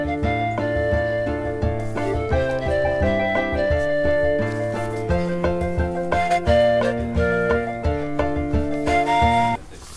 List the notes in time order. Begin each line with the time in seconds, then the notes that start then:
Already playing: D3 D4 F4 A4
0.05 D5 F5, bombo low
0.22 A2 A4 D5 F5, bombo low
0.40 D5 F5
0.58 D4 F4 A4 D5 F5, bombo rim
0.75 D5 F5, bombo low
0.91 A2 A4 D5 F5, bombo low
1.10 D5 F5
1.26 D4 F4 A4 D5 F5, bombo low
1.45 D5 F5, bombo low
1.62 A2 A4 D5 F5, bombo low
1.79 D5 F5
1.95 D4 F4 A4 D5 F5, bombo rim
2.00 G4 A4
2.13 A4 D5 F5, bombo low
2.30 C3 E4 G4 C5 E5 G5, bombo low
2.49 E4 C5 G5
2.60 E5
2.65 C4 E4 G4 C5 D5 E5 G5, bombo low
2.84 E4 C5 G5, bombo low
3.00 G2 E4 G4 C5 E5 G5, bombo low
3.19 E4 C5 G5
3.35 C4 E4 G4 C5 E5 G5, bombo rim
3.52 E4 C5 D5 G5, bombo low
3.70 D3 A4 D5 F5, bombo low
3.89 D5 F5
4.04 D4 F4 A4 D5, bombo low
4.08 F5
4.23 D5 F5, bombo low
4.39 A2 A4 D5 F5
4.59 D5 F5
4.73 D4 F4 A4 D5 F5
4.93 D5 F5
5.09 F3 A4 C5 F5, bombo low
5.27 C5 F5
5.43 F4 A4 C5 F5, bombo rim, bombo low
5.61 C5 F5, bombo low
5.77 C4 A4 C5 F5, bombo low
5.95 C5 F5
6.11 F4 A4 C5 F5, bombo rim, bombo low
6.29 C5 F5
6.47 A#2 A#4 D5 F5, bombo low
6.64 D5 F5
6.80 A#3 A#4 C5 D5 F5, bombo rim
6.98 D5 F5, bombo low
7.15 F3 A#4 D5 F5, bombo low
7.32 D5 F5
7.49 A#3 A#4 D5 F5, bombo rim, bombo low
7.67 D5 F5
7.83 D3 A4 D5 F5, bombo low
8.01 D5 F5
8.19 F4 A4 D5 F5, bombo rim, bombo low
8.36 D5 F5, bombo low
8.53 A3 A4 D5 F5, bombo low
8.71 D5 F5
8.87 F4 A4 D5 F5, bombo rim, bombo low
9.05 D5 F5 A#5
9.21 A#2 A#4 D5 F5, bombo low
9.37 D5 F5